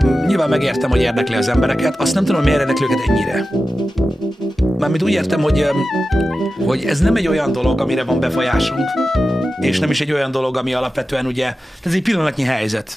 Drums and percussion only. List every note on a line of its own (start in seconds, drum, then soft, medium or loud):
0.01 kick loud
0.26 snare soft
0.37 snare soft
0.47 snare soft
0.60 snare soft
0.92 kick medium
1.16 snare soft
1.26 snare soft
1.36 snare soft
1.45 snare soft
1.54 kick medium
1.80 snare soft
1.90 snare soft
1.99 snare soft
2.11 snare soft
2.25 snare soft
2.34 snare soft
2.45 kick medium
2.66 snare soft
2.76 snare soft
2.86 snare soft
2.96 snare soft
3.07 kick medium
3.19 snare soft
3.31 snare soft
3.43 snare soft
3.52 snare soft
3.66 snare soft
3.77 snare soft
3.87 snare soft
3.98 kick medium
4.09 snare soft
4.20 snare soft
4.30 snare soft
4.40 snare soft
4.49 snare soft
4.59 kick medium
4.83 snare soft
4.93 snare soft
5.04 snare soft
5.18 snare soft
5.40 snare soft
5.50 kick medium
5.72 snare soft
5.83 snare soft
5.93 snare soft
6.01 snare soft
6.12 kick medium
6.38 snare soft
6.50 snare soft
6.59 snare soft
6.71 snare soft
6.83 snare soft
6.93 snare soft
7.02 kick medium
7.26 snare soft
7.36 snare soft
7.46 snare soft
7.55 snare soft
7.64 kick medium
7.89 snare soft
7.99 snare soft
8.09 snare soft
8.21 snare soft
8.34 snare soft
8.44 snare soft
8.53 kick medium
8.76 snare soft
8.86 snare soft
8.96 snare soft
9.06 snare soft
9.15 kick medium
9.27 snare soft
9.41 snare soft
9.51 snare soft
9.60 snare soft
9.87 snare soft
9.97 snare soft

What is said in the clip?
nyilván megértem, hogy érdekli az embereket, azt nem tudom, miért érdekli őket ennyire. Mármint úgy értem, hogy, hogy ez nem egy olyan dolog, amire van befolyásunk, és nem is egy olyan dolog, ami alapvetően ugye, ez egy pillanatnyi helyzet.